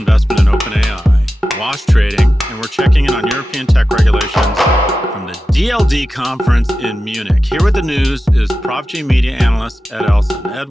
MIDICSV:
0, 0, Header, 1, 2, 480
1, 0, Start_track
1, 0, Tempo, 451128
1, 1126, Time_signature, 4, 2, 24, 8
1, 11259, End_track
2, 0, Start_track
2, 0, Title_t, "Drums"
2, 83, Note_on_c, 9, 36, 104
2, 190, Note_off_c, 9, 36, 0
2, 322, Note_on_c, 9, 37, 53
2, 322, Note_on_c, 9, 42, 30
2, 399, Note_on_c, 9, 46, 78
2, 404, Note_on_c, 9, 36, 105
2, 428, Note_off_c, 9, 37, 0
2, 428, Note_off_c, 9, 42, 0
2, 506, Note_off_c, 9, 46, 0
2, 510, Note_off_c, 9, 36, 0
2, 566, Note_on_c, 9, 37, 51
2, 642, Note_on_c, 9, 26, 102
2, 673, Note_off_c, 9, 37, 0
2, 749, Note_off_c, 9, 26, 0
2, 803, Note_on_c, 9, 36, 58
2, 885, Note_on_c, 9, 26, 60
2, 885, Note_on_c, 9, 46, 78
2, 910, Note_off_c, 9, 36, 0
2, 991, Note_off_c, 9, 26, 0
2, 991, Note_off_c, 9, 46, 0
2, 1044, Note_on_c, 9, 42, 31
2, 1126, Note_on_c, 9, 36, 115
2, 1150, Note_off_c, 9, 42, 0
2, 1232, Note_off_c, 9, 36, 0
2, 1365, Note_on_c, 9, 46, 82
2, 1471, Note_off_c, 9, 46, 0
2, 1522, Note_on_c, 9, 37, 55
2, 1604, Note_on_c, 9, 26, 98
2, 1629, Note_off_c, 9, 37, 0
2, 1710, Note_off_c, 9, 26, 0
2, 1841, Note_on_c, 9, 46, 76
2, 1948, Note_off_c, 9, 46, 0
2, 2006, Note_on_c, 9, 36, 102
2, 2112, Note_off_c, 9, 36, 0
2, 2240, Note_on_c, 9, 42, 31
2, 2321, Note_on_c, 9, 37, 55
2, 2321, Note_on_c, 9, 46, 82
2, 2327, Note_on_c, 9, 36, 107
2, 2347, Note_off_c, 9, 42, 0
2, 2428, Note_off_c, 9, 37, 0
2, 2428, Note_off_c, 9, 46, 0
2, 2434, Note_off_c, 9, 36, 0
2, 2559, Note_on_c, 9, 26, 103
2, 2665, Note_off_c, 9, 26, 0
2, 2801, Note_on_c, 9, 46, 81
2, 2908, Note_off_c, 9, 46, 0
2, 2965, Note_on_c, 9, 37, 69
2, 2965, Note_on_c, 9, 42, 31
2, 3045, Note_on_c, 9, 36, 120
2, 3072, Note_off_c, 9, 37, 0
2, 3072, Note_off_c, 9, 42, 0
2, 3151, Note_off_c, 9, 36, 0
2, 3282, Note_on_c, 9, 37, 65
2, 3282, Note_on_c, 9, 46, 78
2, 3388, Note_off_c, 9, 37, 0
2, 3388, Note_off_c, 9, 46, 0
2, 3444, Note_on_c, 9, 37, 59
2, 3522, Note_on_c, 9, 26, 98
2, 3550, Note_off_c, 9, 37, 0
2, 3629, Note_off_c, 9, 26, 0
2, 3763, Note_on_c, 9, 46, 77
2, 3870, Note_off_c, 9, 46, 0
2, 3922, Note_on_c, 9, 36, 102
2, 3925, Note_on_c, 9, 42, 31
2, 4029, Note_off_c, 9, 36, 0
2, 4031, Note_off_c, 9, 42, 0
2, 4160, Note_on_c, 9, 37, 58
2, 4160, Note_on_c, 9, 42, 33
2, 4238, Note_on_c, 9, 46, 77
2, 4243, Note_on_c, 9, 36, 105
2, 4266, Note_off_c, 9, 37, 0
2, 4266, Note_off_c, 9, 42, 0
2, 4345, Note_off_c, 9, 46, 0
2, 4349, Note_off_c, 9, 36, 0
2, 4400, Note_on_c, 9, 37, 54
2, 4479, Note_on_c, 9, 26, 105
2, 4506, Note_off_c, 9, 37, 0
2, 4585, Note_off_c, 9, 26, 0
2, 4635, Note_on_c, 9, 39, 77
2, 4641, Note_on_c, 9, 36, 58
2, 4715, Note_on_c, 9, 46, 78
2, 4742, Note_off_c, 9, 39, 0
2, 4747, Note_off_c, 9, 36, 0
2, 4821, Note_off_c, 9, 46, 0
2, 4880, Note_on_c, 9, 39, 104
2, 4880, Note_on_c, 9, 42, 32
2, 4962, Note_on_c, 9, 36, 106
2, 4986, Note_off_c, 9, 39, 0
2, 4986, Note_off_c, 9, 42, 0
2, 5068, Note_off_c, 9, 36, 0
2, 5201, Note_on_c, 9, 37, 55
2, 5201, Note_on_c, 9, 46, 63
2, 5307, Note_off_c, 9, 37, 0
2, 5307, Note_off_c, 9, 46, 0
2, 5360, Note_on_c, 9, 37, 49
2, 5467, Note_off_c, 9, 37, 0
2, 5682, Note_on_c, 9, 46, 64
2, 5788, Note_off_c, 9, 46, 0
2, 5842, Note_on_c, 9, 36, 94
2, 5948, Note_off_c, 9, 36, 0
2, 6165, Note_on_c, 9, 36, 94
2, 6166, Note_on_c, 9, 37, 47
2, 6166, Note_on_c, 9, 46, 64
2, 6271, Note_off_c, 9, 36, 0
2, 6272, Note_off_c, 9, 37, 0
2, 6272, Note_off_c, 9, 46, 0
2, 6649, Note_on_c, 9, 46, 66
2, 6756, Note_off_c, 9, 46, 0
2, 6806, Note_on_c, 9, 37, 60
2, 6886, Note_on_c, 9, 36, 110
2, 6913, Note_off_c, 9, 37, 0
2, 6992, Note_off_c, 9, 36, 0
2, 7121, Note_on_c, 9, 37, 55
2, 7121, Note_on_c, 9, 46, 63
2, 7227, Note_off_c, 9, 37, 0
2, 7227, Note_off_c, 9, 46, 0
2, 7281, Note_on_c, 9, 37, 48
2, 7387, Note_off_c, 9, 37, 0
2, 7600, Note_on_c, 9, 46, 61
2, 7707, Note_off_c, 9, 46, 0
2, 7765, Note_on_c, 9, 36, 94
2, 7871, Note_off_c, 9, 36, 0
2, 7997, Note_on_c, 9, 37, 47
2, 8082, Note_on_c, 9, 46, 63
2, 8086, Note_on_c, 9, 36, 97
2, 8103, Note_off_c, 9, 37, 0
2, 8188, Note_off_c, 9, 46, 0
2, 8192, Note_off_c, 9, 36, 0
2, 8240, Note_on_c, 9, 37, 45
2, 8347, Note_off_c, 9, 37, 0
2, 8484, Note_on_c, 9, 36, 53
2, 8563, Note_on_c, 9, 46, 64
2, 8590, Note_off_c, 9, 36, 0
2, 8670, Note_off_c, 9, 46, 0
2, 8805, Note_on_c, 9, 36, 108
2, 8911, Note_off_c, 9, 36, 0
2, 9044, Note_on_c, 9, 37, 51
2, 9044, Note_on_c, 9, 46, 61
2, 9150, Note_off_c, 9, 37, 0
2, 9150, Note_off_c, 9, 46, 0
2, 9201, Note_on_c, 9, 37, 47
2, 9308, Note_off_c, 9, 37, 0
2, 9522, Note_on_c, 9, 46, 61
2, 9629, Note_off_c, 9, 46, 0
2, 9682, Note_on_c, 9, 36, 98
2, 9789, Note_off_c, 9, 36, 0
2, 10003, Note_on_c, 9, 36, 103
2, 10006, Note_on_c, 9, 37, 46
2, 10006, Note_on_c, 9, 46, 60
2, 10109, Note_off_c, 9, 36, 0
2, 10112, Note_off_c, 9, 37, 0
2, 10112, Note_off_c, 9, 46, 0
2, 10483, Note_on_c, 9, 46, 62
2, 10589, Note_off_c, 9, 46, 0
2, 10641, Note_on_c, 9, 37, 57
2, 10725, Note_on_c, 9, 36, 113
2, 10748, Note_off_c, 9, 37, 0
2, 10831, Note_off_c, 9, 36, 0
2, 10960, Note_on_c, 9, 37, 50
2, 10960, Note_on_c, 9, 46, 63
2, 11066, Note_off_c, 9, 37, 0
2, 11066, Note_off_c, 9, 46, 0
2, 11120, Note_on_c, 9, 37, 45
2, 11226, Note_off_c, 9, 37, 0
2, 11259, End_track
0, 0, End_of_file